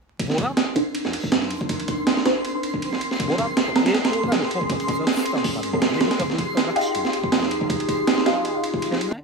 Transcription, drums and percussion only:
0.20 kick, ride
0.30 snare
0.38 kick, ride
0.57 snare, ride
0.76 ride
0.95 ride
1.05 snare
1.13 ride
1.23 kick
1.32 snare, ride
1.42 snare
1.50 ride
1.61 kick
1.69 kick, ride
1.80 ride
1.88 kick, ride
2.07 snare, ride
2.17 snare
2.26 snare, ride
2.45 ride
2.63 ride
2.74 kick
2.82 ride
2.93 snare
3.01 ride
3.11 snare
3.20 kick, ride
3.30 snare
3.38 kick, ride
3.57 snare, ride
3.76 snare, ride
3.86 snare, ride
3.95 snare, ride
4.05 snare, ride
4.13 ride
4.24 kick
4.32 snare, ride
4.42 snare
4.51 ride
4.61 kick
4.69 kick, ride
4.80 ride
4.88 kick, ride
5.07 snare, ride
5.17 snare
5.26 ride
5.36 snare
5.44 kick, open hi-hat
5.63 ride
5.73 kick
5.82 snare, ride
5.92 snare
6.01 snare, ride
6.11 snare, ride
6.19 kick, ride
6.30 snare
6.38 kick, ride
6.57 snare, ride
6.76 ride
6.95 ride
7.05 snare
7.13 ride
7.24 kick
7.32 snare, ride
7.43 snare
7.51 ride
7.61 kick
7.70 kick, ride
7.80 ride
7.88 kick, ride
8.07 snare, ride
8.18 snare
8.26 snare, ride
8.45 ride
8.64 ride
8.74 kick
8.82 ride
8.92 snare
9.01 ride

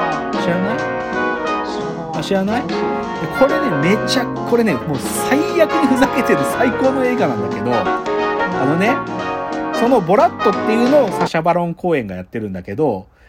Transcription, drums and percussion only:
0.12 closed hi-hat
0.33 snare, ride
0.78 closed hi-hat
1.00 kick, open hi-hat
1.13 open hi-hat
1.47 closed hi-hat
1.80 open hi-hat
2.13 closed hi-hat
2.35 open hi-hat
2.47 open hi-hat
2.69 snare, ride
3.03 open hi-hat
3.15 open hi-hat
3.49 closed hi-hat
3.82 open hi-hat
4.15 closed hi-hat
4.36 open hi-hat
4.49 open hi-hat
4.93 snare
5.04 snare
5.15 kick, crash
5.48 closed hi-hat
5.69 open hi-hat
5.82 open hi-hat
6.03 kick, ride
6.37 snare, open hi-hat
6.49 open hi-hat
6.84 closed hi-hat
7.04 open hi-hat
7.18 open hi-hat
7.51 closed hi-hat
7.85 open hi-hat
8.06 kick, ride
8.39 open hi-hat
8.51 open hi-hat
8.85 closed hi-hat
9.06 open hi-hat
9.19 open hi-hat
9.52 closed hi-hat
9.74 open hi-hat
9.86 open hi-hat
10.19 closed hi-hat
10.53 ride
10.86 snare, hi-hat pedal, ride
11.07 kick, ride
11.20 ride

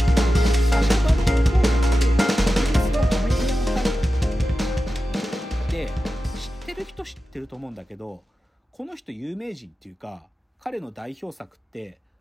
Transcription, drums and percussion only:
0.08 kick, snare
0.17 snare, closed hi-hat, ride
0.26 snare
0.35 kick, closed hi-hat, open hi-hat
0.45 snare
0.54 closed hi-hat, ride
0.72 closed hi-hat, ride
0.81 snare
0.90 snare, closed hi-hat, ride
1.00 ride
1.08 kick, snare, closed hi-hat, ride
1.18 snare
1.27 kick, closed hi-hat, ride
1.37 closed hi-hat, ride
1.46 kick, closed hi-hat, ride
1.55 kick
1.64 snare, closed hi-hat, ride
1.73 snare
1.83 snare, closed hi-hat
1.92 snare, closed hi-hat
2.01 closed hi-hat, ride
2.19 snare, closed hi-hat, ride
2.29 snare, closed hi-hat, ride
2.38 snare, closed hi-hat, ride
2.46 snare, closed hi-hat, ride
2.56 snare, closed hi-hat, ride
2.65 snare, closed hi-hat, ride
2.74 kick, closed hi-hat, ride
2.93 closed hi-hat, ride
3.03 kick, snare
3.11 snare, closed hi-hat, ride
3.20 snare
3.30 kick, closed hi-hat, open hi-hat
3.39 snare
3.48 closed hi-hat, ride
3.67 closed hi-hat, ride
3.76 snare
3.85 snare, closed hi-hat, ride
3.94 ride
4.03 kick, snare, closed hi-hat, ride
4.13 snare
4.22 kick, closed hi-hat, ride
4.31 closed hi-hat, ride
4.40 kick, closed hi-hat, ride
4.49 kick
4.59 snare, closed hi-hat, ride
4.68 snare
4.77 kick, closed hi-hat, ride
4.87 snare
4.95 closed hi-hat, ride
5.14 snare, closed hi-hat, ride
5.19 snare, ride
5.23 snare, ride
5.32 snare, open hi-hat, ride
5.42 closed hi-hat, ride
5.51 snare, closed hi-hat, ride
5.61 snare
5.69 kick, closed hi-hat, ride
5.88 closed hi-hat, ride
5.97 kick, snare
6.05 snare, closed hi-hat, ride
6.15 snare
6.24 kick, closed hi-hat, open hi-hat
6.34 snare
6.43 closed hi-hat, ride
6.52 snare
6.61 snare, closed hi-hat, ride
6.71 snare, closed hi-hat
6.75 snare, closed hi-hat
6.79 snare, closed hi-hat, ride
6.88 ride
6.98 kick, snare, closed hi-hat, ride
7.08 snare
7.16 kick, closed hi-hat, ride
7.26 closed hi-hat, ride
7.34 kick, closed hi-hat, ride
7.44 kick
7.53 snare, closed hi-hat, ride
7.63 snare
7.71 snare, closed hi-hat, ride
7.82 snare, ride
7.90 snare, closed hi-hat, ride
8.08 snare, ride
8.18 snare, ride
8.22 snare, ride
8.27 snare, ride
8.36 ride
8.45 snare, ride

